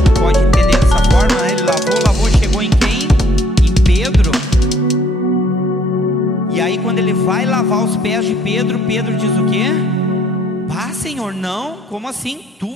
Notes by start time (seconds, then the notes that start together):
Already playing: C#3 F#3 A3 F#4
0.05 F#1 A4, kick, closed hi-hat
0.16 F#1 A4, closed hi-hat
0.34 C#5, closed hi-hat
0.53 D1 D3 D5 D6, kick, closed hi-hat
0.63 closed hi-hat
0.72 C#5, snare, clap, closed hi-hat
0.82 D1, kick, closed hi-hat
0.91 A5, closed hi-hat
0.98 closed hi-hat
1.04 closed hi-hat
1.10 D1 B4, kick, open hi-hat
1.20 closed hi-hat
1.29 B4, snare, clap, closed hi-hat
1.39 closed hi-hat
1.49 closed hi-hat
1.58 closed hi-hat
1.68 C#5, closed hi-hat
1.72 closed hi-hat
1.77 closed hi-hat
1.82 closed hi-hat
1.87 B4, closed hi-hat
1.91 closed hi-hat
1.96 closed hi-hat
2.01 closed hi-hat
2.06 F#1 C#3 F#3 A3 F#4, kick, closed hi-hat, crash
2.15 closed hi-hat
2.25 closed hi-hat
2.34 F#1, kick, closed hi-hat
2.44 closed hi-hat
2.53 closed hi-hat
2.72 F#1, kick, closed hi-hat
2.81 snare, clap, closed hi-hat
2.91 closed hi-hat
3.01 closed hi-hat
3.10 F#1, kick, closed hi-hat
3.19 F#1, closed hi-hat
3.38 closed hi-hat
3.57 D3 B3, kick, closed hi-hat
3.67 closed hi-hat
3.76 kick, closed hi-hat
3.86 kick, closed hi-hat
3.96 closed hi-hat
4.05 closed hi-hat
4.14 kick
4.24 closed hi-hat
4.33 snare, clap, closed hi-hat
4.43 closed hi-hat
4.52 kick, closed hi-hat
4.62 closed hi-hat
4.71 closed hi-hat
4.90 closed hi-hat
5.09 C#3 A3
6.61 D3
8.13 C#3 F#3 A3 F#4